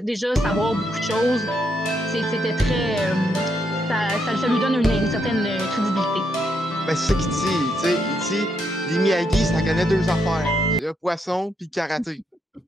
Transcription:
0.35 A2 E3 C4 A4 C5 D5 E5, kick, ride
0.73 E3
1.10 A3 C5, ride
1.14 G5
1.47 E4 D5
1.51 A5
1.85 C4 E5 G5, ride
2.23 A3
2.60 A2 G4 C5 A5, kick, ride
2.97 E3, ride
3.34 A3 D5 F5, ride
3.72 C5
4.09 C4 E5, ride
4.46 A3 A4
4.84 C3 C5 D5 G5, kick, ride
5.22 E3
5.59 G3 C5 E5, ride
5.97 E4 D5
6.34 C4 E5, ride
6.71 G3
7.09 D3 F3 D4 A4 C5 D5, kick, ride
7.46 A3, ride
7.83 A3 D5 F5, ride
8.21 F4 C5
8.59 C4 G5, ride
8.95 A3 A4
9.32 A1 A2 E3 C4 D5 A5, kick, ride
9.71 E3
10.07 A3 C5 B5, ride
10.45 E4 D5 C6

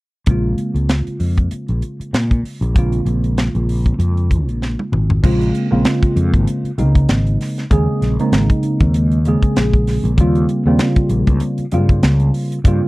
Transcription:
0.26 A#1 C#3 G#3 A#3 C4, kick, closed hi-hat
0.31 F4
0.58 closed hi-hat
0.74 C#2, closed hi-hat
0.89 snare, closed hi-hat
1.07 muted fretless electric bass stroke, closed hi-hat
1.20 F2, open hi-hat
1.37 kick, closed hi-hat
1.51 muted fretless electric bass stroke, closed hi-hat
1.68 A#1, closed hi-hat
1.82 closed hi-hat
2.00 muted fretless electric bass stroke, closed hi-hat
2.13 A#2, snare, closed hi-hat
2.31 kick, closed hi-hat
2.43 muted fretless electric bass stroke, open hi-hat
2.61 A#1, closed hi-hat
2.74 C#3 G#3 A#3 C4, kick, closed hi-hat
2.79 F4
2.92 closed hi-hat
3.06 A#1, closed hi-hat
3.24 closed hi-hat
3.38 snare, closed hi-hat
3.55 A#1, closed hi-hat
3.69 open hi-hat
3.86 kick, closed hi-hat
3.99 F2, closed hi-hat
4.17 closed hi-hat
4.31 kick, closed hi-hat
4.47 A#1, closed hi-hat
4.62 snare
4.79 high tom
4.92 G#1, mid tom
5.10 floor tom
5.23 A#1 C#3 G#3 A#3 C4 F4, kick, crash
5.41 closed hi-hat
5.55 closed hi-hat
5.71 A#1 C#3 G#3 A#3 C4 F4
5.85 snare, closed hi-hat
6.03 muted fretless electric bass stroke, kick, closed hi-hat
6.16 F2, closed hi-hat
6.33 G#1, kick, closed hi-hat
6.47 closed hi-hat
6.64 muted fretless electric bass stroke, closed hi-hat
6.78 C#2 C#3 G#3 A#3 C4 D#4, closed hi-hat
6.95 kick, closed hi-hat
7.09 G#1, snare, closed hi-hat
7.27 closed hi-hat
7.41 snare, open hi-hat
7.58 snare, closed hi-hat
7.70 D#2 C#3 G#3 A#3 C4 G#4, kick, closed hi-hat
8.02 A#1, snare, closed hi-hat
8.19 C#3 G#3 A#3 C4 D#4, closed hi-hat
8.32 G#1, snare, closed hi-hat
8.50 kick, closed hi-hat
8.63 muted fretless electric bass stroke, closed hi-hat
8.80 D#2, kick, closed hi-hat
8.94 closed hi-hat
9.12 closed hi-hat
9.25 C#3 G#3 A#3 C4 G#4, closed hi-hat
9.43 muted fretless electric bass stroke, kick, closed hi-hat
9.56 A#1, snare, closed hi-hat
9.73 kick, closed hi-hat
9.87 snare, open hi-hat
10.04 A#1, closed hi-hat
10.17 D#2 C#3 G3 A#3 C4 F4, kick, closed hi-hat
10.35 closed hi-hat
10.49 closed hi-hat
10.66 D#2 C#3 G3 A#3 C4 F4
10.79 snare, closed hi-hat
10.96 muted fretless electric bass stroke, kick, closed hi-hat
11.09 A#1, closed hi-hat
11.27 C#2, kick, closed hi-hat
11.40 closed hi-hat
11.58 muted fretless electric bass stroke, closed hi-hat
11.72 G2 C#3 G3 A#3 C4 F4, closed hi-hat
11.89 kick, closed hi-hat
12.03 C#2, snare, closed hi-hat
12.20 closed hi-hat
12.34 open hi-hat
12.52 closed hi-hat
12.64 G2 C#3 G3 A#3 C4 F4, kick, closed hi-hat

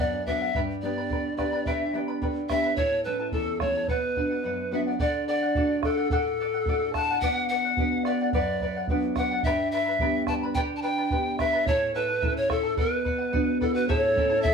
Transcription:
Already playing: B3 D4 F#4
0.00 F#2 B4 D5 F#5
0.26 B3 D4 F#4 B4 D5 E5 F#5, bombo low
0.41 D5 F#5
0.54 G2 G4 B4 D5 G5 B5, bombo low
0.82 B3 D4 G4 B4 D5 G5 B5
0.98 B4 D5 B5
1.09 D3 B4 D5 G5 B5, bombo low
1.37 B3 D4 G4 B4 D5 G5 B5, bombo rim, bombo low
1.53 B4 D5 B5
1.65 D3 G4 B4 D5 E5 G5 B5, bombo low
1.93 B3 D4 G4 B4 D5 G5 B5
2.08 B4 D5 B5
2.22 D3 B4 D5 G5 B5, bombo low
2.49 B3 D4 G4 B4 D5 E5 G5 B5, bombo rim, bombo low
2.64 B4 D5 B5
2.76 A2 E4 A4 C#5 E5 A5, bombo low
3.04 A3 C#4 E4 A4 B4 E5 A5
3.20 E4 A4 A5
3.32 E2 E4 A4 E5 A5, bombo low
3.60 A3 C#4 E4 A4 C#5 E5 A5, bombo rim, bombo low
3.74 E4 A4 A5
3.88 B2 B4 D5 F#5, bombo low
4.16 B3 D4 F#4 B4 D5 F#5, bombo low
4.31 D5 F#5
4.44 F#2 B4 D5 F#5
4.71 B3 D4 F#4 B4 D5 E5 F#5
4.87 D5 F#5
5.00 D3 A4 D5 F#5, bombo low
5.28 A4 D5 F#5
5.42 D5 F#5
5.55 A3 D4 F#4 A4 D5 F#5, bombo low
5.83 A4 D5 F#5, bombo rim, bombo low
5.97 D5 F#5
6.10 A2 A4 D5 F#5, bombo low
6.40 A4 D5 F#5
6.54 D5 F#5
6.66 A3 D4 F#4 A4 D5 F#5, bombo low
6.93 A4 D5 A5, bombo rim, bombo low
6.97 F#5
7.11 D5 F#5
7.21 B2 B4 D5 F#5, bombo low
7.49 B4 D5 F#5
7.65 D5 F#5
7.77 B3 D4 F#4 B4 D5 F#5, bombo low
8.05 B4 D5 F#5, bombo rim
8.21 D5 F#5
8.33 F#2 B4 D5 F#5, bombo low
8.60 B4 D5 F#5, bombo low
8.76 D5 F#5
8.88 B3 D4 F#4 B4 D5 F#5, bombo low
9.16 B4 D5 F#5, bombo rim, bombo low
9.31 D5 F#5
9.43 G2 G4 B4 D5 E5 G5 B5, bombo low
9.71 B4 D5 E5 G5 B5
9.87 B4 D5 B5
9.99 B3 D4 G4 B4 D5 G5 B5, bombo low
10.27 B4 D5 G5 A5 B5, bombo rim, bombo low
10.43 B4 D5 B5
10.55 D3 G4 B4 D5 G5 B5, bombo low
10.76 A5
10.82 B4 D5 G5 B5
10.98 B4 D5 B5
11.10 B3 D4 G4 B4 D5 G5 B5, bombo low
11.38 B4 D5 E5 G5 B5, bombo rim, bombo low
11.53 B4 D5 B5
11.66 A2 E4 A4 C#5 E5 A5, bombo low
11.94 E4 A4 B4 E5 A5
12.08 E4 A4 A5
12.22 A3 C#4 E4 A4 E5 A5, bombo low
12.37 C#5
12.49 E4 A4 E5 A5, bombo rim, bombo low
12.63 E4 A4 A5
12.77 B2 B4 D5 F#5, bombo low
13.05 B4 D5 F#5, bombo low
13.18 D5 F#5
13.32 B3 D4 F#4 B4 D5 F#5, bombo low
13.61 E4 A4 B4 D5 F#5, bombo low
13.74 F#4 B4 D5 F#5
13.88 A2 E4 A4 C#5 E5 A5, bombo low
14.16 A3 C#4 E4 A4 E5 A5, bombo low
14.30 E4 A4 A5
14.42 E2 E4 A4 E5, bombo low
14.46 A4 A5

